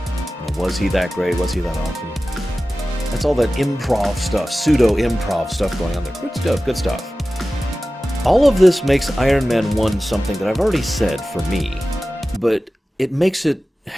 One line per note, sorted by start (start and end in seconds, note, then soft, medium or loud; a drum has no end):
0.00 1.52 D3 medium
0.00 4.85 A#3 medium
0.00 0.33 A#4 medium
0.00 6.53 C5 medium
0.00 0.38 D5 loud
0.00 1.42 F5 loud
0.06 0.22 A#1 loud
0.06 0.24 F3 medium
0.06 0.24 A#3 medium
0.06 0.24 C4 medium
0.06 0.24 D4 medium
0.06 0.24 A#4 medium
0.06 0.69 C5 medium
0.06 closed hi-hat medium
0.18 0.33 A#5 medium
0.18 closed hi-hat medium
0.27 0.54 A4 loud
0.27 closed hi-hat medium
0.39 0.59 D5 loud
0.48 0.78 A#1 loud
0.48 0.78 F3 medium
0.48 0.78 A#3 medium
0.48 0.78 C4 medium
0.48 0.78 D4 medium
0.48 0.78 A4 loud
0.48 0.96 A#4 medium
0.48 0.68 A#5 loud
0.48 kick loud
0.48 closed hi-hat soft
0.54 closed hi-hat medium
0.60 1.01 D5 loud
0.60 closed hi-hat soft
0.65 closed hi-hat medium
0.69 1.32 C5 medium
0.69 snare loud
0.69 closed hi-hat medium
0.81 0.88 A#1 medium
0.81 0.88 F3 loud
0.81 0.88 A#3 loud
0.81 0.88 C4 medium
0.81 0.88 D4 loud
0.81 0.88 C5 loud
0.81 0.96 A#5 medium
0.90 0.99 A#1 loud
0.90 1.02 F3 loud
0.90 1.02 A#3 medium
0.90 1.02 C4 medium
0.90 1.02 D4 medium
0.90 1.17 A4 loud
0.90 1.02 A#4 loud
0.90 closed hi-hat medium
1.02 1.22 D5 loud
1.02 closed hi-hat medium
1.11 1.74 A#4 medium
1.11 1.25 A#5 medium
1.11 closed hi-hat medium
1.23 1.71 D5 loud
1.32 1.51 A#1 medium
1.32 1.51 F3 loud
1.32 1.51 A#3 medium
1.32 1.51 C4 medium
1.32 1.51 D4 medium
1.32 1.51 A4 loud
1.32 1.95 C5 medium
1.32 1.52 A#5 loud
1.32 closed hi-hat soft
1.38 closed hi-hat medium
1.44 2.84 A#5 medium
1.44 closed hi-hat soft
1.48 closed hi-hat medium
1.53 1.72 D#1 loud
1.53 3.19 D#3 medium
1.53 1.72 G3 medium
1.53 1.72 A#3 medium
1.53 1.72 C4 medium
1.53 1.72 D#4 medium
1.53 2.16 G4 loud
1.53 3.19 G4 medium
1.53 1.72 A#4 medium
1.53 kick loud
1.53 closed hi-hat medium
1.65 1.85 D#5 loud
1.65 1.84 A#5 loud
1.74 1.89 D#1 loud
1.74 1.91 G3 medium
1.74 1.91 A#3 medium
1.74 1.91 C4 medium
1.74 1.91 D#4 medium
1.74 2.37 A#4 medium
1.74 1.91 C5 medium
1.74 closed hi-hat medium
1.86 2.27 D#5 loud
1.86 closed hi-hat medium
1.95 2.79 C5 medium
1.95 2.15 A#5 loud
1.95 closed hi-hat medium
2.07 3.37 C6 medium
2.16 2.46 D#1 loud
2.16 2.46 G3 medium
2.16 2.46 A#3 medium
2.16 2.46 C4 medium
2.16 2.46 D#4 medium
2.16 4.52 G4 loud
2.16 2.46 A#4 loud
2.16 kick loud
2.16 closed hi-hat soft
2.22 closed hi-hat medium
2.27 2.48 D#5 loud
2.27 2.47 G5 loud
2.27 closed hi-hat soft
2.32 closed hi-hat medium
2.37 2.90 A#4 medium
2.37 snare loud
2.37 closed hi-hat medium
2.49 2.67 D#1 medium
2.49 2.56 G3 loud
2.49 2.56 A#3 loud
2.49 2.56 C4 medium
2.49 2.56 D#4 loud
2.49 2.58 D#5 loud
2.49 2.56 D#5 loud
2.58 3.00 D#5 medium
2.58 2.72 F5 medium
2.58 kick loud
2.58 closed hi-hat medium
2.69 3.19 D#1 medium
2.69 3.19 G3 loud
2.69 3.19 A#3 medium
2.69 3.19 C4 medium
2.69 3.19 D#4 medium
2.69 3.19 C5 loud
2.69 4.25 G5 medium
2.69 closed hi-hat medium
2.79 3.11 C5 medium
2.79 3.05 D#5 medium
2.79 closed hi-hat medium
2.91 3.48 A#4 medium
3.00 3.81 D#5 medium
3.00 closed hi-hat soft
3.06 closed hi-hat medium
3.12 3.21 C5 loud
3.12 closed hi-hat soft
3.16 closed hi-hat medium
3.21 3.40 A#1 loud
3.21 4.87 D3 medium
3.21 3.53 C5 medium
3.21 3.41 F5 medium
3.21 kick loud
3.21 closed hi-hat medium
3.33 3.48 A#5 medium
3.42 3.57 A#1 loud
3.42 3.59 F3 medium
3.42 3.59 A#3 medium
3.42 3.59 C4 medium
3.42 3.59 D4 medium
3.42 3.69 A4 loud
3.42 3.59 A#4 medium
3.42 closed hi-hat medium
3.53 3.84 C5 medium
3.53 closed hi-hat medium
3.63 4.11 A#4 medium
3.63 closed hi-hat medium
3.75 4.37 D5 loud
3.84 4.14 A#1 loud
3.84 4.14 F3 medium
3.84 4.14 A#3 medium
3.84 4.14 C4 medium
3.84 4.14 D4 medium
3.84 4.14 A4 loud
3.84 4.16 C5 medium
3.84 4.03 F5 loud
3.84 kick loud
3.84 closed hi-hat soft
3.90 closed hi-hat medium
3.96 4.11 A#5 medium
3.96 closed hi-hat soft
4.00 closed hi-hat medium
4.05 4.32 A4 loud
4.05 snare loud
4.05 closed hi-hat medium
4.16 4.24 A#1 medium
4.16 4.24 F3 loud
4.16 4.24 A#3 medium
4.16 4.24 C4 medium
4.16 4.24 D4 loud
4.16 4.24 C5 loud
4.16 4.47 C5 medium
4.26 4.35 A#1 loud
4.26 4.37 F3 loud
4.26 4.38 A#3 medium
4.26 4.38 C4 medium
4.26 4.38 D4 medium
4.26 4.38 A#4 loud
4.26 4.74 A#4 medium
4.26 closed hi-hat medium
4.37 5.16 D5 loud
4.37 closed hi-hat medium
4.47 4.79 C5 medium
4.47 4.61 F5 medium
4.47 closed hi-hat medium
4.59 4.74 A#5 medium
4.68 4.87 A#1 loud
4.68 4.87 F3 loud
4.68 4.87 A#3 medium
4.68 4.87 C4 medium
4.68 4.87 D4 medium
4.68 5.37 A4 loud
4.68 4.87 A4 loud
4.68 4.87 F5 loud
4.68 closed hi-hat soft
4.74 closed hi-hat medium
4.79 4.89 C5 medium
4.79 closed hi-hat soft
4.84 closed hi-hat medium
4.89 5.08 F1 loud
4.89 6.55 D#3 medium
4.89 5.08 F3 medium
4.89 8.21 A#3 medium
4.89 5.08 A#3 medium
4.89 5.08 C4 medium
4.89 5.08 D#4 medium
4.89 6.55 F4 medium
4.89 5.08 A#4 medium
4.89 5.52 C5 medium
4.89 kick loud
4.89 closed hi-hat medium
5.00 5.20 F5 loud
5.00 5.63 F5 medium
5.10 5.25 F1 loud
5.10 5.27 F3 medium
5.10 5.27 A#3 medium
5.10 5.27 C4 medium
5.10 5.27 D#4 medium
5.10 5.27 C5 medium
5.10 5.42 D#5 medium
5.10 closed hi-hat medium
5.21 5.84 D#6 medium
5.21 closed hi-hat medium
5.31 5.94 A#4 loud
5.31 5.50 F5 loud
5.31 closed hi-hat medium
5.43 5.73 D#5 medium
5.52 5.82 F1 loud
5.52 5.82 F3 medium
5.52 5.82 A#3 medium
5.52 5.82 C4 medium
5.52 5.82 D#4 medium
5.52 5.82 A#4 loud
5.52 6.15 C5 medium
5.52 kick loud
5.52 closed hi-hat medium
5.58 closed hi-hat medium
5.63 5.82 F5 medium
5.63 6.26 F5 loud
5.63 closed hi-hat medium
5.68 closed hi-hat medium
5.73 6.05 D#5 medium
5.73 snare loud
5.73 closed hi-hat medium
5.84 5.92 F1 loud
5.84 5.92 F3 loud
5.84 5.92 A#3 loud
5.84 5.92 C4 loud
5.84 5.92 D#4 loud
5.84 5.92 D5 loud
5.84 6.47 D#6 medium
5.94 6.03 F1 loud
5.94 6.05 F3 loud
5.94 6.05 A#3 medium
5.94 6.05 C4 medium
5.94 6.05 D#4 medium
5.94 6.63 A#4 loud
5.94 6.05 C5 loud
5.94 6.07 F5 medium
5.94 kick loud
5.94 closed hi-hat medium
6.05 6.36 D#5 medium
6.05 closed hi-hat medium
6.15 6.68 C5 medium
6.15 6.41 D#5 medium
6.15 closed hi-hat medium
6.26 7.93 F5 loud
6.36 6.58 F2 loud
6.36 6.55 F3 loud
6.36 6.55 A#3 medium
6.36 6.55 C4 medium
6.36 6.54 D#4 medium
6.36 6.54 A#4 loud
6.36 6.95 D#5 medium
6.36 closed hi-hat soft
6.42 closed hi-hat medium
6.47 6.95 D#6 medium
6.47 closed hi-hat soft
6.52 closed hi-hat medium
6.57 6.76 A#1 loud
6.57 8.23 D3 medium
6.57 6.75 F3 medium
6.57 6.75 A#3 medium
6.57 6.75 C4 medium
6.57 6.75 D4 medium
6.57 6.75 A4 medium
6.57 6.84 A4 loud
6.57 12.36 C5 medium
6.57 6.76 F5 medium
6.57 kick loud
6.57 closed hi-hat medium
6.68 6.98 C5 medium
6.78 6.93 A#1 loud
6.78 6.95 F3 medium
6.78 6.95 A#3 medium
6.78 6.95 C4 medium
6.78 6.95 D4 medium
6.78 6.95 A#4 medium
6.78 7.26 A#4 medium
6.78 closed hi-hat medium
6.89 7.52 D5 loud
6.89 closed hi-hat medium
6.99 7.31 C5 medium
6.99 closed hi-hat medium
7.10 7.26 A#5 medium
7.20 7.50 A#1 loud
7.20 7.49 F3 medium
7.20 7.49 A#3 medium
7.20 7.49 C4 medium
7.20 7.49 D4 medium
7.20 7.49 A4 loud
7.20 7.47 A4 loud
7.20 7.39 F5 medium
7.20 kick loud
7.20 closed hi-hat medium
7.25 closed hi-hat medium
7.31 7.61 C5 medium
7.31 closed hi-hat medium
7.36 closed hi-hat medium
7.41 7.89 A#4 medium
7.41 snare loud
7.41 closed hi-hat medium
7.52 7.60 A#1 medium
7.52 7.59 F3 loud
7.52 7.59 A#3 medium
7.52 7.59 C4 loud
7.52 7.59 D4 loud
7.52 7.59 C5 loud
7.52 8.15 D5 loud
7.61 7.71 A#1 loud
7.61 7.73 F3 medium
7.61 7.73 A#3 medium
7.61 7.73 C4 medium
7.61 7.73 D4 medium
7.61 7.73 A#4 loud
7.61 7.94 C5 medium
7.61 closed hi-hat medium
7.73 7.89 A#5 medium
7.73 closed hi-hat medium
7.83 8.10 A4 loud
7.83 7.96 F5 medium
7.83 closed hi-hat medium
7.94 8.24 C5 medium
8.03 8.23 A#1 loud
8.03 8.22 F3 loud
8.03 8.22 A#3 medium
8.03 8.22 C4 medium
8.03 8.22 D4 medium
8.03 8.22 A4 loud
8.03 8.23 F5 loud
8.03 closed hi-hat medium
8.09 closed hi-hat medium
8.15 8.84 D5 loud
8.15 closed hi-hat medium
8.20 closed hi-hat medium
8.25 8.44 D#1 loud
8.25 9.91 D#3 medium
8.25 12.36 A#3 medium
8.25 9.91 G4 medium
8.25 8.57 C5 medium
8.25 kick loud
8.25 closed hi-hat medium
8.36 8.55 F5 loud
8.36 8.99 C6 medium
8.45 8.61 D#1 loud
8.45 8.63 G3 medium
8.45 8.63 A#3 medium
8.45 8.63 C4 medium
8.45 8.63 D#4 medium
8.45 9.08 G4 loud
8.45 8.63 C5 medium
8.45 closed hi-hat medium
8.57 8.87 C5 medium
8.57 closed hi-hat medium
8.66 9.82 A#4 medium
8.66 8.86 F5 loud
8.66 closed hi-hat medium
8.78 9.40 D#5 loud
8.88 9.18 D#1 loud
8.88 9.17 G3 medium
8.88 9.17 A#3 medium
8.88 9.17 C4 medium
8.88 9.17 D#4 medium
8.88 9.17 A#4 loud
8.88 kick loud
8.88 closed hi-hat medium
8.93 closed hi-hat medium
8.99 9.18 F5 medium
8.99 10.30 C6 medium
8.99 closed hi-hat medium
9.04 closed hi-hat medium
9.09 9.29 G4 loud
9.09 snare loud
9.09 closed hi-hat medium
9.20 9.28 D#1 loud
9.20 9.27 G3 loud
9.20 9.27 A#3 loud
9.20 9.27 C4 medium
9.20 9.27 D#4 medium
9.20 9.71 C5 medium
9.20 9.27 D#5 loud
9.29 9.39 D#1 loud
9.29 9.41 G3 medium
9.29 9.41 A#3 medium
9.29 9.41 C4 medium
9.29 11.65 G4 loud
9.29 9.41 C5 loud
9.29 9.43 D#5 medium
9.29 kick loud
9.29 closed hi-hat medium
9.41 10.31 D#5 medium
9.41 closed hi-hat medium
9.50 9.77 C5 medium
9.50 9.62 A#5 medium
9.50 closed hi-hat medium
9.50 high tom medium
9.62 9.98 A#5 loud
9.62 snare soft
9.62 high tom medium
9.71 9.91 D#2 loud
9.71 9.90 G3 loud
9.71 9.90 A#3 medium
9.71 9.90 C4 medium
9.71 9.90 D#4 medium
9.71 9.90 A#4 loud
9.71 kick medium
9.71 closed hi-hat medium
9.77 closed hi-hat medium
9.83 9.98 A#4 medium
9.83 closed hi-hat medium
9.83 mid tom medium
9.88 closed hi-hat medium
9.92 10.11 A#1 loud
9.92 11.59 D3 medium
9.92 10.11 F3 medium
9.92 10.11 A#3 medium
9.92 10.11 C4 medium
9.92 10.11 D4 medium
9.92 10.11 A4 medium
9.92 10.19 A4 loud
9.92 10.12 F5 loud
9.92 kick loud
9.92 closed hi-hat medium
10.04 10.34 C5 medium
10.13 10.29 A#1 loud
10.13 10.31 F3 medium
10.13 10.31 A#3 medium
10.13 10.31 C4 medium
10.13 10.31 D4 medium
10.13 10.61 A#4 medium
10.13 10.31 A#4 medium
10.13 closed hi-hat medium
10.25 10.88 D5 loud
10.25 closed hi-hat medium
10.34 10.66 C5 medium
10.34 closed hi-hat medium
10.46 10.61 A#5 medium
10.55 10.85 A#1 loud
10.55 10.85 F3 medium
10.55 10.85 A#3 medium
10.55 10.85 C4 medium
10.55 10.85 D4 medium
10.55 10.83 A4 loud
10.55 10.85 A4 loud
10.55 10.75 F5 medium
10.55 kick loud
10.55 closed hi-hat medium
10.61 closed hi-hat medium
10.67 10.97 C5 medium
10.67 closed hi-hat medium
10.72 closed hi-hat medium
10.76 11.24 A#4 medium
10.76 snare loud
10.76 closed hi-hat medium
10.88 10.95 A#1 loud
10.88 10.95 F3 loud
10.88 10.95 A#3 loud
10.88 10.95 C4 loud
10.88 10.95 D4 loud
10.88 10.95 C5 loud
10.88 11.50 D5 loud
10.97 11.06 A#1 loud
10.97 11.09 F3 medium
10.97 11.09 A#3 medium
10.97 11.09 C4 medium
10.97 11.09 D4 medium
10.97 11.09 A#4 loud
10.97 11.29 C5 medium
10.97 closed hi-hat medium
11.09 11.24 A#5 medium
11.09 closed hi-hat medium
11.18 11.45 A4 loud
11.18 11.32 F5 medium
11.18 closed hi-hat medium
11.30 12.02 C5 medium
11.39 11.58 A#1 loud
11.39 11.58 F3 loud
11.39 11.58 A#3 loud
11.39 11.58 C4 medium
11.39 11.58 D4 medium
11.39 11.58 A4 loud
11.39 11.81 A#4 medium
11.39 11.59 F5 loud
11.39 closed hi-hat medium
11.45 closed hi-hat medium
11.51 11.66 D5 loud
11.51 closed hi-hat medium
11.55 closed hi-hat medium
11.60 11.79 F1 loud
11.60 12.36 D#3 medium
11.60 11.79 F3 medium
11.60 11.79 A#3 medium
11.60 11.79 C4 medium
11.60 11.79 D#4 medium
11.60 12.36 F4 medium
11.60 11.79 A#4 medium
11.60 11.92 D#5 medium
11.60 kick loud
11.60 closed hi-hat medium
11.72 11.91 F5 medium
11.72 12.34 D#6 medium
11.81 11.96 F1 loud
11.81 11.98 F3 medium
11.81 11.98 A#3 medium
11.81 11.98 C4 medium
11.81 11.98 D#4 medium
11.81 12.36 A#4 loud
11.81 11.98 C5 medium
11.81 closed hi-hat medium
11.93 12.23 D#5 medium
11.93 closed hi-hat medium
12.02 12.36 C5 medium
12.02 12.22 F5 loud
12.02 closed hi-hat medium
12.14 12.36 F5 loud
12.23 12.36 F1 loud
12.23 12.36 F3 medium
12.23 12.36 A#3 medium
12.23 12.36 C4 medium
12.23 12.36 D#4 medium
12.23 12.36 A#4 loud
12.23 kick loud
12.23 closed hi-hat soft
12.29 closed hi-hat medium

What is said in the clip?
You know, was he that great? Was he that awesome? That's all that improv stuff, pseudo improv stuff going on there. Good stuff, good stuff. All of this makes Iron Man 1 something that I've already said for me, but it makes it,